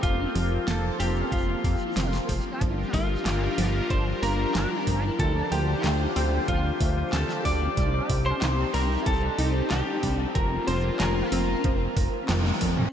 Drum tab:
HH |x-o-x-o-x-o-x-o-|x-o-x-o-x-o-x-o-|x-o-x-o-x-o-x-o-|x-o-x-o-x-o-x-o-|
CP |----------------|----x-------x---|----x-------x---|----x-------x---|
SD |----o-------oo--|----o-------o---|----o-------oo--|----o-------o---|
T1 |----------------|----------------|----------------|----------------|
T2 |----------------|----------------|----------------|----------------|
BD |o-------o-o---o-|o-o-----o-----o-|o-------o-o---o-|o-o-----o-----o-|

HH |x-o-x-o-x-o-x-o-|
CP |----x-------x---|
SD |----o-------oo--|
T1 |------------oo--|
T2 |---------------o|
BD |o-------o-o---o-|